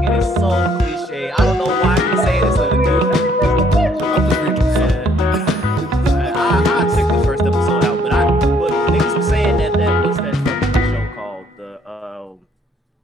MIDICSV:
0, 0, Header, 1, 8, 480
1, 0, Start_track
1, 0, Tempo, 584795
1, 1138, Time_signature, 4, 2, 24, 8
1, 10599, End_track
2, 0, Start_track
2, 0, Title_t, "Tonewheel organ"
2, 0, Program_c, 0, 16
2, 0, Note_on_c, 0, 65, 81
2, 857, Note_off_c, 0, 65, 0
2, 1159, Note_on_c, 0, 66, 90
2, 1519, Note_on_c, 0, 68, 81
2, 1527, Note_off_c, 0, 66, 0
2, 1841, Note_off_c, 0, 68, 0
2, 1867, Note_on_c, 0, 73, 109
2, 2039, Note_off_c, 0, 73, 0
2, 2049, Note_on_c, 0, 73, 69
2, 2101, Note_off_c, 0, 73, 0
2, 2111, Note_on_c, 0, 71, 118
2, 3065, Note_on_c, 0, 63, 89
2, 3095, Note_off_c, 0, 71, 0
2, 3991, Note_off_c, 0, 63, 0
2, 4997, Note_on_c, 0, 65, 87
2, 5332, Note_off_c, 0, 65, 0
2, 5358, Note_on_c, 0, 68, 114
2, 5703, Note_off_c, 0, 68, 0
2, 5713, Note_on_c, 0, 68, 111
2, 8314, Note_off_c, 0, 68, 0
2, 10599, End_track
3, 0, Start_track
3, 0, Title_t, "Clean electric guitar"
3, 0, Program_c, 1, 27
3, 73, Note_on_c, 1, 70, 89
3, 76, Note_on_c, 1, 65, 78
3, 84, Note_on_c, 1, 59, 73
3, 186, Note_off_c, 1, 59, 0
3, 188, Note_off_c, 1, 65, 0
3, 194, Note_off_c, 1, 70, 0
3, 422, Note_on_c, 1, 59, 67
3, 427, Note_on_c, 1, 65, 75
3, 435, Note_on_c, 1, 71, 77
3, 531, Note_off_c, 1, 59, 0
3, 534, Note_off_c, 1, 65, 0
3, 538, Note_off_c, 1, 71, 0
3, 1387, Note_on_c, 1, 63, 83
3, 1390, Note_on_c, 1, 66, 80
3, 1396, Note_on_c, 1, 71, 91
3, 1524, Note_off_c, 1, 63, 0
3, 1526, Note_off_c, 1, 66, 0
3, 1529, Note_off_c, 1, 71, 0
3, 1631, Note_on_c, 1, 63, 89
3, 1634, Note_on_c, 1, 66, 94
3, 1641, Note_on_c, 1, 71, 100
3, 1794, Note_off_c, 1, 63, 0
3, 1796, Note_off_c, 1, 66, 0
3, 1799, Note_off_c, 1, 71, 0
3, 1993, Note_on_c, 1, 71, 62
3, 2003, Note_on_c, 1, 66, 59
3, 2006, Note_on_c, 1, 63, 46
3, 2089, Note_off_c, 1, 71, 0
3, 2094, Note_off_c, 1, 66, 0
3, 2096, Note_off_c, 1, 63, 0
3, 2342, Note_on_c, 1, 63, 96
3, 2347, Note_on_c, 1, 66, 107
3, 2353, Note_on_c, 1, 73, 108
3, 2465, Note_off_c, 1, 73, 0
3, 2468, Note_off_c, 1, 66, 0
3, 2483, Note_off_c, 1, 63, 0
3, 2824, Note_on_c, 1, 63, 92
3, 2826, Note_on_c, 1, 66, 85
3, 2831, Note_on_c, 1, 71, 90
3, 2941, Note_off_c, 1, 71, 0
3, 2947, Note_off_c, 1, 66, 0
3, 2964, Note_off_c, 1, 63, 0
3, 3293, Note_on_c, 1, 63, 79
3, 3298, Note_on_c, 1, 66, 84
3, 3306, Note_on_c, 1, 71, 97
3, 3439, Note_off_c, 1, 63, 0
3, 3441, Note_off_c, 1, 66, 0
3, 3445, Note_off_c, 1, 71, 0
3, 3534, Note_on_c, 1, 63, 81
3, 3540, Note_on_c, 1, 66, 80
3, 3544, Note_on_c, 1, 71, 95
3, 3679, Note_off_c, 1, 63, 0
3, 3682, Note_off_c, 1, 66, 0
3, 3684, Note_off_c, 1, 71, 0
3, 3900, Note_on_c, 1, 71, 61
3, 3909, Note_on_c, 1, 66, 62
3, 3915, Note_on_c, 1, 63, 56
3, 4004, Note_off_c, 1, 71, 0
3, 4009, Note_off_c, 1, 66, 0
3, 4011, Note_off_c, 1, 63, 0
3, 4257, Note_on_c, 1, 63, 94
3, 4264, Note_on_c, 1, 66, 104
3, 4271, Note_on_c, 1, 73, 97
3, 4387, Note_off_c, 1, 66, 0
3, 4387, Note_off_c, 1, 73, 0
3, 4401, Note_off_c, 1, 63, 0
3, 4626, Note_on_c, 1, 71, 79
3, 4629, Note_on_c, 1, 66, 71
3, 4639, Note_on_c, 1, 63, 58
3, 4734, Note_off_c, 1, 63, 0
3, 4739, Note_off_c, 1, 66, 0
3, 4744, Note_off_c, 1, 71, 0
3, 5215, Note_on_c, 1, 59, 89
3, 5221, Note_on_c, 1, 65, 90
3, 5225, Note_on_c, 1, 70, 91
3, 5361, Note_off_c, 1, 59, 0
3, 5364, Note_off_c, 1, 65, 0
3, 5365, Note_off_c, 1, 70, 0
3, 5455, Note_on_c, 1, 59, 96
3, 5465, Note_on_c, 1, 65, 86
3, 5471, Note_on_c, 1, 70, 93
3, 5601, Note_off_c, 1, 59, 0
3, 5606, Note_off_c, 1, 65, 0
3, 5608, Note_off_c, 1, 70, 0
3, 5825, Note_on_c, 1, 70, 65
3, 5831, Note_on_c, 1, 65, 66
3, 5837, Note_on_c, 1, 59, 53
3, 5927, Note_off_c, 1, 70, 0
3, 5930, Note_off_c, 1, 65, 0
3, 5933, Note_off_c, 1, 59, 0
3, 6189, Note_on_c, 1, 59, 70
3, 6197, Note_on_c, 1, 65, 74
3, 6201, Note_on_c, 1, 71, 72
3, 6298, Note_off_c, 1, 59, 0
3, 6302, Note_off_c, 1, 65, 0
3, 6304, Note_off_c, 1, 71, 0
3, 6322, Note_on_c, 1, 70, 71
3, 6324, Note_on_c, 1, 65, 58
3, 6332, Note_on_c, 1, 59, 53
3, 6416, Note_off_c, 1, 70, 0
3, 6417, Note_off_c, 1, 65, 0
3, 6421, Note_off_c, 1, 59, 0
3, 6665, Note_on_c, 1, 59, 86
3, 6676, Note_on_c, 1, 65, 92
3, 6677, Note_on_c, 1, 70, 80
3, 6785, Note_off_c, 1, 70, 0
3, 6794, Note_off_c, 1, 65, 0
3, 6806, Note_off_c, 1, 59, 0
3, 7145, Note_on_c, 1, 59, 80
3, 7148, Note_on_c, 1, 65, 88
3, 7157, Note_on_c, 1, 70, 94
3, 7286, Note_off_c, 1, 59, 0
3, 7287, Note_off_c, 1, 65, 0
3, 7292, Note_off_c, 1, 70, 0
3, 7381, Note_on_c, 1, 59, 85
3, 7389, Note_on_c, 1, 65, 86
3, 7392, Note_on_c, 1, 70, 90
3, 7523, Note_off_c, 1, 59, 0
3, 7527, Note_off_c, 1, 65, 0
3, 7529, Note_off_c, 1, 70, 0
3, 7748, Note_on_c, 1, 70, 68
3, 7756, Note_on_c, 1, 65, 63
3, 7761, Note_on_c, 1, 59, 54
3, 7849, Note_off_c, 1, 70, 0
3, 7852, Note_off_c, 1, 65, 0
3, 7855, Note_off_c, 1, 59, 0
3, 8096, Note_on_c, 1, 59, 89
3, 8103, Note_on_c, 1, 65, 89
3, 8107, Note_on_c, 1, 71, 99
3, 8221, Note_off_c, 1, 71, 0
3, 8226, Note_off_c, 1, 65, 0
3, 8241, Note_off_c, 1, 59, 0
3, 8581, Note_on_c, 1, 59, 86
3, 8585, Note_on_c, 1, 65, 77
3, 8594, Note_on_c, 1, 70, 89
3, 8695, Note_off_c, 1, 70, 0
3, 8703, Note_off_c, 1, 65, 0
3, 8723, Note_off_c, 1, 59, 0
3, 8814, Note_on_c, 1, 63, 77
3, 8820, Note_on_c, 1, 66, 84
3, 8825, Note_on_c, 1, 71, 81
3, 8967, Note_off_c, 1, 63, 0
3, 8970, Note_off_c, 1, 66, 0
3, 8973, Note_off_c, 1, 71, 0
3, 10599, End_track
4, 0, Start_track
4, 0, Title_t, "Clean electric guitar"
4, 0, Program_c, 2, 27
4, 57, Note_on_c, 2, 56, 75
4, 143, Note_off_c, 2, 56, 0
4, 298, Note_on_c, 2, 56, 82
4, 383, Note_off_c, 2, 56, 0
4, 539, Note_on_c, 2, 53, 63
4, 624, Note_off_c, 2, 53, 0
4, 1137, Note_on_c, 2, 56, 96
4, 1231, Note_off_c, 2, 56, 0
4, 1510, Note_on_c, 2, 54, 95
4, 1591, Note_off_c, 2, 54, 0
4, 1746, Note_on_c, 2, 54, 83
4, 1829, Note_off_c, 2, 54, 0
4, 1991, Note_on_c, 2, 56, 81
4, 2072, Note_off_c, 2, 56, 0
4, 2228, Note_on_c, 2, 56, 73
4, 2311, Note_off_c, 2, 56, 0
4, 2474, Note_on_c, 2, 54, 77
4, 2555, Note_off_c, 2, 54, 0
4, 2571, Note_on_c, 2, 56, 79
4, 2668, Note_off_c, 2, 56, 0
4, 2942, Note_on_c, 2, 54, 75
4, 3027, Note_off_c, 2, 54, 0
4, 3060, Note_on_c, 2, 56, 87
4, 3154, Note_off_c, 2, 56, 0
4, 3424, Note_on_c, 2, 54, 95
4, 3509, Note_off_c, 2, 54, 0
4, 3673, Note_on_c, 2, 54, 79
4, 3755, Note_off_c, 2, 54, 0
4, 3905, Note_on_c, 2, 56, 83
4, 3990, Note_off_c, 2, 56, 0
4, 4152, Note_on_c, 2, 56, 77
4, 4234, Note_off_c, 2, 56, 0
4, 4383, Note_on_c, 2, 54, 65
4, 4469, Note_off_c, 2, 54, 0
4, 4492, Note_on_c, 2, 56, 78
4, 4590, Note_off_c, 2, 56, 0
4, 4860, Note_on_c, 2, 59, 70
4, 4947, Note_off_c, 2, 59, 0
4, 4976, Note_on_c, 2, 61, 84
4, 5072, Note_off_c, 2, 61, 0
4, 5336, Note_on_c, 2, 53, 90
4, 5425, Note_off_c, 2, 53, 0
4, 5572, Note_on_c, 2, 53, 82
4, 5662, Note_off_c, 2, 53, 0
4, 5825, Note_on_c, 2, 56, 70
4, 5910, Note_off_c, 2, 56, 0
4, 6073, Note_on_c, 2, 56, 75
4, 6155, Note_off_c, 2, 56, 0
4, 6306, Note_on_c, 2, 53, 70
4, 6391, Note_off_c, 2, 53, 0
4, 6433, Note_on_c, 2, 56, 85
4, 6523, Note_off_c, 2, 56, 0
4, 6802, Note_on_c, 2, 53, 67
4, 6881, Note_off_c, 2, 53, 0
4, 6920, Note_on_c, 2, 61, 83
4, 7008, Note_off_c, 2, 61, 0
4, 7292, Note_on_c, 2, 53, 103
4, 7367, Note_off_c, 2, 53, 0
4, 7521, Note_on_c, 2, 53, 80
4, 7600, Note_off_c, 2, 53, 0
4, 7753, Note_on_c, 2, 56, 82
4, 7835, Note_off_c, 2, 56, 0
4, 7997, Note_on_c, 2, 56, 75
4, 8077, Note_off_c, 2, 56, 0
4, 8246, Note_on_c, 2, 53, 70
4, 8323, Note_off_c, 2, 53, 0
4, 8360, Note_on_c, 2, 56, 82
4, 8447, Note_off_c, 2, 56, 0
4, 8723, Note_on_c, 2, 59, 65
4, 8801, Note_off_c, 2, 59, 0
4, 8834, Note_on_c, 2, 59, 92
4, 8974, Note_off_c, 2, 59, 0
4, 10599, End_track
5, 0, Start_track
5, 0, Title_t, "Fingered electric bass"
5, 0, Program_c, 3, 33
5, 0, Note_on_c, 3, 37, 90
5, 141, Note_off_c, 3, 37, 0
5, 300, Note_on_c, 3, 41, 95
5, 507, Note_off_c, 3, 41, 0
5, 1140, Note_on_c, 3, 32, 110
5, 1248, Note_off_c, 3, 32, 0
5, 1502, Note_on_c, 3, 35, 85
5, 1600, Note_off_c, 3, 35, 0
5, 1858, Note_on_c, 3, 35, 88
5, 2064, Note_off_c, 3, 35, 0
5, 2229, Note_on_c, 3, 37, 91
5, 2433, Note_off_c, 3, 37, 0
5, 2817, Note_on_c, 3, 35, 85
5, 2927, Note_off_c, 3, 35, 0
5, 2943, Note_on_c, 3, 31, 89
5, 3061, Note_off_c, 3, 31, 0
5, 3061, Note_on_c, 3, 32, 107
5, 3170, Note_off_c, 3, 32, 0
5, 3424, Note_on_c, 3, 37, 79
5, 3522, Note_off_c, 3, 37, 0
5, 3782, Note_on_c, 3, 35, 105
5, 3987, Note_off_c, 3, 35, 0
5, 4149, Note_on_c, 3, 39, 85
5, 4354, Note_off_c, 3, 39, 0
5, 4624, Note_on_c, 3, 44, 89
5, 4723, Note_off_c, 3, 44, 0
5, 4864, Note_on_c, 3, 36, 85
5, 4982, Note_off_c, 3, 36, 0
5, 4982, Note_on_c, 3, 37, 120
5, 5091, Note_off_c, 3, 37, 0
5, 5349, Note_on_c, 3, 39, 97
5, 5446, Note_off_c, 3, 39, 0
5, 5700, Note_on_c, 3, 39, 88
5, 5906, Note_off_c, 3, 39, 0
5, 6071, Note_on_c, 3, 41, 86
5, 6276, Note_off_c, 3, 41, 0
5, 6663, Note_on_c, 3, 39, 82
5, 6772, Note_off_c, 3, 39, 0
5, 6797, Note_on_c, 3, 36, 85
5, 6890, Note_off_c, 3, 36, 0
5, 6905, Note_on_c, 3, 37, 100
5, 7013, Note_off_c, 3, 37, 0
5, 7284, Note_on_c, 3, 39, 94
5, 7374, Note_off_c, 3, 39, 0
5, 7630, Note_on_c, 3, 37, 90
5, 7832, Note_off_c, 3, 37, 0
5, 7997, Note_on_c, 3, 41, 88
5, 8199, Note_off_c, 3, 41, 0
5, 8480, Note_on_c, 3, 49, 104
5, 8572, Note_off_c, 3, 49, 0
5, 8711, Note_on_c, 3, 31, 92
5, 8806, Note_off_c, 3, 31, 0
5, 8825, Note_on_c, 3, 32, 104
5, 9046, Note_off_c, 3, 32, 0
5, 10599, End_track
6, 0, Start_track
6, 0, Title_t, "Muted clean electric guitar strokes"
6, 196, Note_on_c, 9, 29, 48
6, 278, Note_off_c, 9, 29, 0
6, 410, Note_on_c, 9, 29, 40
6, 492, Note_off_c, 9, 29, 0
6, 563, Note_on_c, 9, 29, 53
6, 645, Note_off_c, 9, 29, 0
6, 1379, Note_on_c, 9, 29, 41
6, 1461, Note_off_c, 9, 29, 0
6, 1873, Note_on_c, 9, 29, 43
6, 1955, Note_off_c, 9, 29, 0
6, 2104, Note_on_c, 9, 29, 40
6, 2186, Note_off_c, 9, 29, 0
6, 2235, Note_on_c, 9, 29, 56
6, 2317, Note_off_c, 9, 29, 0
6, 2348, Note_on_c, 9, 29, 44
6, 2430, Note_off_c, 9, 29, 0
6, 2468, Note_on_c, 9, 29, 40
6, 2550, Note_off_c, 9, 29, 0
6, 2592, Note_on_c, 9, 29, 45
6, 2674, Note_off_c, 9, 29, 0
6, 2720, Note_on_c, 9, 29, 41
6, 2802, Note_off_c, 9, 29, 0
6, 2950, Note_on_c, 9, 29, 42
6, 3033, Note_off_c, 9, 29, 0
6, 3306, Note_on_c, 9, 29, 40
6, 3388, Note_off_c, 9, 29, 0
6, 3781, Note_on_c, 9, 29, 46
6, 3863, Note_off_c, 9, 29, 0
6, 4028, Note_on_c, 9, 29, 55
6, 4110, Note_off_c, 9, 29, 0
6, 4144, Note_on_c, 9, 29, 55
6, 4226, Note_off_c, 9, 29, 0
6, 4256, Note_on_c, 9, 29, 46
6, 4338, Note_off_c, 9, 29, 0
6, 4390, Note_on_c, 9, 29, 55
6, 4472, Note_off_c, 9, 29, 0
6, 4497, Note_on_c, 9, 29, 44
6, 4579, Note_off_c, 9, 29, 0
6, 4620, Note_on_c, 9, 29, 42
6, 4703, Note_off_c, 9, 29, 0
6, 4744, Note_on_c, 9, 29, 38
6, 4826, Note_off_c, 9, 29, 0
6, 4869, Note_on_c, 9, 29, 41
6, 4951, Note_off_c, 9, 29, 0
6, 5214, Note_on_c, 9, 29, 41
6, 5296, Note_off_c, 9, 29, 0
6, 5698, Note_on_c, 9, 29, 41
6, 5780, Note_off_c, 9, 29, 0
6, 5955, Note_on_c, 9, 29, 37
6, 6037, Note_off_c, 9, 29, 0
6, 6071, Note_on_c, 9, 29, 46
6, 6154, Note_off_c, 9, 29, 0
6, 6185, Note_on_c, 9, 29, 42
6, 6267, Note_off_c, 9, 29, 0
6, 6449, Note_on_c, 9, 29, 45
6, 6531, Note_off_c, 9, 29, 0
6, 6557, Note_on_c, 9, 29, 36
6, 6639, Note_off_c, 9, 29, 0
6, 6795, Note_on_c, 9, 29, 39
6, 6877, Note_off_c, 9, 29, 0
6, 7154, Note_on_c, 9, 29, 40
6, 7236, Note_off_c, 9, 29, 0
6, 7627, Note_on_c, 9, 29, 43
6, 7709, Note_off_c, 9, 29, 0
6, 7865, Note_on_c, 9, 29, 51
6, 7947, Note_off_c, 9, 29, 0
6, 7985, Note_on_c, 9, 29, 50
6, 8067, Note_off_c, 9, 29, 0
6, 8114, Note_on_c, 9, 29, 42
6, 8196, Note_off_c, 9, 29, 0
6, 8224, Note_on_c, 9, 29, 44
6, 8306, Note_off_c, 9, 29, 0
6, 8348, Note_on_c, 9, 29, 48
6, 8430, Note_off_c, 9, 29, 0
6, 8475, Note_on_c, 9, 29, 47
6, 8557, Note_off_c, 9, 29, 0
6, 8705, Note_on_c, 9, 29, 46
6, 8787, Note_off_c, 9, 29, 0
6, 10599, End_track
7, 0, Start_track
7, 0, Title_t, "Muted fingered electric bass strokes"
7, 2099, Note_on_c, 9, 29, 48
7, 2181, Note_off_c, 9, 29, 0
7, 10599, End_track
8, 0, Start_track
8, 0, Title_t, "Drums"
8, 174, Note_on_c, 9, 36, 85
8, 176, Note_on_c, 9, 42, 83
8, 256, Note_off_c, 9, 36, 0
8, 258, Note_off_c, 9, 42, 0
8, 409, Note_on_c, 9, 62, 37
8, 414, Note_on_c, 9, 46, 63
8, 492, Note_off_c, 9, 62, 0
8, 496, Note_off_c, 9, 46, 0
8, 654, Note_on_c, 9, 49, 90
8, 656, Note_on_c, 9, 36, 112
8, 736, Note_off_c, 9, 49, 0
8, 739, Note_off_c, 9, 36, 0
8, 1133, Note_on_c, 9, 62, 59
8, 1138, Note_on_c, 9, 36, 127
8, 1138, Note_on_c, 9, 49, 101
8, 1215, Note_off_c, 9, 62, 0
8, 1220, Note_off_c, 9, 36, 0
8, 1220, Note_off_c, 9, 49, 0
8, 1358, Note_on_c, 9, 62, 60
8, 1379, Note_on_c, 9, 46, 78
8, 1440, Note_off_c, 9, 62, 0
8, 1461, Note_off_c, 9, 46, 0
8, 1615, Note_on_c, 9, 63, 86
8, 1621, Note_on_c, 9, 42, 102
8, 1622, Note_on_c, 9, 38, 108
8, 1622, Note_on_c, 9, 39, 97
8, 1697, Note_off_c, 9, 63, 0
8, 1703, Note_off_c, 9, 42, 0
8, 1704, Note_off_c, 9, 38, 0
8, 1704, Note_off_c, 9, 39, 0
8, 1831, Note_on_c, 9, 64, 94
8, 1855, Note_on_c, 9, 46, 70
8, 1857, Note_on_c, 9, 36, 84
8, 1913, Note_off_c, 9, 64, 0
8, 1937, Note_off_c, 9, 46, 0
8, 1940, Note_off_c, 9, 36, 0
8, 2093, Note_on_c, 9, 64, 85
8, 2099, Note_on_c, 9, 36, 87
8, 2100, Note_on_c, 9, 42, 86
8, 2175, Note_off_c, 9, 64, 0
8, 2181, Note_off_c, 9, 36, 0
8, 2183, Note_off_c, 9, 42, 0
8, 2333, Note_on_c, 9, 62, 35
8, 2341, Note_on_c, 9, 42, 66
8, 2415, Note_off_c, 9, 62, 0
8, 2423, Note_off_c, 9, 42, 0
8, 2471, Note_on_c, 9, 42, 50
8, 2553, Note_off_c, 9, 42, 0
8, 2565, Note_on_c, 9, 63, 72
8, 2580, Note_on_c, 9, 42, 116
8, 2587, Note_on_c, 9, 38, 99
8, 2587, Note_on_c, 9, 39, 84
8, 2647, Note_off_c, 9, 63, 0
8, 2662, Note_off_c, 9, 42, 0
8, 2669, Note_off_c, 9, 38, 0
8, 2669, Note_off_c, 9, 39, 0
8, 2805, Note_on_c, 9, 63, 89
8, 2819, Note_on_c, 9, 36, 102
8, 2826, Note_on_c, 9, 42, 73
8, 2887, Note_off_c, 9, 63, 0
8, 2901, Note_off_c, 9, 36, 0
8, 2908, Note_off_c, 9, 42, 0
8, 2945, Note_on_c, 9, 42, 49
8, 3027, Note_off_c, 9, 42, 0
8, 3049, Note_on_c, 9, 62, 57
8, 3057, Note_on_c, 9, 42, 107
8, 3060, Note_on_c, 9, 36, 112
8, 3131, Note_off_c, 9, 62, 0
8, 3139, Note_off_c, 9, 42, 0
8, 3142, Note_off_c, 9, 36, 0
8, 3280, Note_on_c, 9, 62, 59
8, 3299, Note_on_c, 9, 46, 77
8, 3362, Note_off_c, 9, 62, 0
8, 3381, Note_off_c, 9, 46, 0
8, 3532, Note_on_c, 9, 63, 81
8, 3544, Note_on_c, 9, 42, 87
8, 3545, Note_on_c, 9, 38, 122
8, 3545, Note_on_c, 9, 39, 93
8, 3614, Note_off_c, 9, 63, 0
8, 3626, Note_off_c, 9, 42, 0
8, 3627, Note_off_c, 9, 38, 0
8, 3627, Note_off_c, 9, 39, 0
8, 3752, Note_on_c, 9, 64, 83
8, 3780, Note_on_c, 9, 36, 94
8, 3783, Note_on_c, 9, 46, 70
8, 3835, Note_off_c, 9, 64, 0
8, 3862, Note_off_c, 9, 36, 0
8, 3865, Note_off_c, 9, 46, 0
8, 4011, Note_on_c, 9, 64, 82
8, 4019, Note_on_c, 9, 36, 101
8, 4019, Note_on_c, 9, 42, 92
8, 4093, Note_off_c, 9, 64, 0
8, 4101, Note_off_c, 9, 36, 0
8, 4101, Note_off_c, 9, 42, 0
8, 4257, Note_on_c, 9, 42, 71
8, 4339, Note_off_c, 9, 42, 0
8, 4493, Note_on_c, 9, 63, 71
8, 4495, Note_on_c, 9, 42, 106
8, 4503, Note_on_c, 9, 38, 106
8, 4503, Note_on_c, 9, 39, 98
8, 4575, Note_off_c, 9, 63, 0
8, 4577, Note_off_c, 9, 42, 0
8, 4585, Note_off_c, 9, 38, 0
8, 4585, Note_off_c, 9, 39, 0
8, 4735, Note_on_c, 9, 63, 91
8, 4746, Note_on_c, 9, 42, 71
8, 4818, Note_off_c, 9, 63, 0
8, 4828, Note_off_c, 9, 42, 0
8, 4868, Note_on_c, 9, 42, 50
8, 4950, Note_off_c, 9, 42, 0
8, 4973, Note_on_c, 9, 62, 60
8, 4982, Note_on_c, 9, 36, 118
8, 4983, Note_on_c, 9, 42, 112
8, 5055, Note_off_c, 9, 62, 0
8, 5064, Note_off_c, 9, 36, 0
8, 5065, Note_off_c, 9, 42, 0
8, 5208, Note_on_c, 9, 62, 61
8, 5222, Note_on_c, 9, 46, 69
8, 5290, Note_off_c, 9, 62, 0
8, 5305, Note_off_c, 9, 46, 0
8, 5462, Note_on_c, 9, 42, 92
8, 5462, Note_on_c, 9, 63, 73
8, 5463, Note_on_c, 9, 38, 114
8, 5463, Note_on_c, 9, 39, 83
8, 5544, Note_off_c, 9, 42, 0
8, 5544, Note_off_c, 9, 63, 0
8, 5545, Note_off_c, 9, 38, 0
8, 5545, Note_off_c, 9, 39, 0
8, 5680, Note_on_c, 9, 64, 89
8, 5701, Note_on_c, 9, 46, 67
8, 5702, Note_on_c, 9, 36, 85
8, 5762, Note_off_c, 9, 64, 0
8, 5783, Note_off_c, 9, 46, 0
8, 5784, Note_off_c, 9, 36, 0
8, 5935, Note_on_c, 9, 64, 75
8, 5941, Note_on_c, 9, 36, 104
8, 5942, Note_on_c, 9, 42, 83
8, 6017, Note_off_c, 9, 64, 0
8, 6024, Note_off_c, 9, 36, 0
8, 6024, Note_off_c, 9, 42, 0
8, 6179, Note_on_c, 9, 42, 69
8, 6261, Note_off_c, 9, 42, 0
8, 6310, Note_on_c, 9, 42, 48
8, 6392, Note_off_c, 9, 42, 0
8, 6411, Note_on_c, 9, 63, 67
8, 6415, Note_on_c, 9, 42, 110
8, 6423, Note_on_c, 9, 38, 110
8, 6423, Note_on_c, 9, 39, 91
8, 6493, Note_off_c, 9, 63, 0
8, 6497, Note_off_c, 9, 42, 0
8, 6505, Note_off_c, 9, 38, 0
8, 6505, Note_off_c, 9, 39, 0
8, 6660, Note_on_c, 9, 63, 91
8, 6663, Note_on_c, 9, 36, 92
8, 6668, Note_on_c, 9, 42, 73
8, 6742, Note_off_c, 9, 63, 0
8, 6745, Note_off_c, 9, 36, 0
8, 6750, Note_off_c, 9, 42, 0
8, 6903, Note_on_c, 9, 62, 56
8, 6907, Note_on_c, 9, 42, 99
8, 6908, Note_on_c, 9, 36, 110
8, 6985, Note_off_c, 9, 62, 0
8, 6990, Note_off_c, 9, 36, 0
8, 6990, Note_off_c, 9, 42, 0
8, 7130, Note_on_c, 9, 62, 58
8, 7149, Note_on_c, 9, 46, 79
8, 7212, Note_off_c, 9, 62, 0
8, 7231, Note_off_c, 9, 46, 0
8, 7385, Note_on_c, 9, 63, 69
8, 7388, Note_on_c, 9, 42, 89
8, 7389, Note_on_c, 9, 38, 112
8, 7389, Note_on_c, 9, 39, 92
8, 7467, Note_off_c, 9, 63, 0
8, 7470, Note_off_c, 9, 42, 0
8, 7471, Note_off_c, 9, 38, 0
8, 7471, Note_off_c, 9, 39, 0
8, 7612, Note_on_c, 9, 64, 85
8, 7628, Note_on_c, 9, 36, 86
8, 7631, Note_on_c, 9, 46, 61
8, 7694, Note_off_c, 9, 64, 0
8, 7711, Note_off_c, 9, 36, 0
8, 7713, Note_off_c, 9, 46, 0
8, 7864, Note_on_c, 9, 64, 78
8, 7868, Note_on_c, 9, 36, 85
8, 7946, Note_off_c, 9, 64, 0
8, 7950, Note_off_c, 9, 36, 0
8, 8103, Note_on_c, 9, 62, 33
8, 8185, Note_off_c, 9, 62, 0
8, 8337, Note_on_c, 9, 63, 69
8, 8419, Note_off_c, 9, 63, 0
8, 8476, Note_on_c, 9, 38, 66
8, 8558, Note_off_c, 9, 38, 0
8, 8583, Note_on_c, 9, 63, 83
8, 8585, Note_on_c, 9, 38, 105
8, 8665, Note_off_c, 9, 63, 0
8, 8668, Note_off_c, 9, 38, 0
8, 8715, Note_on_c, 9, 38, 95
8, 8797, Note_off_c, 9, 38, 0
8, 8816, Note_on_c, 9, 62, 88
8, 8826, Note_on_c, 9, 36, 98
8, 8826, Note_on_c, 9, 43, 102
8, 8898, Note_off_c, 9, 62, 0
8, 8908, Note_off_c, 9, 36, 0
8, 8908, Note_off_c, 9, 43, 0
8, 10599, End_track
0, 0, End_of_file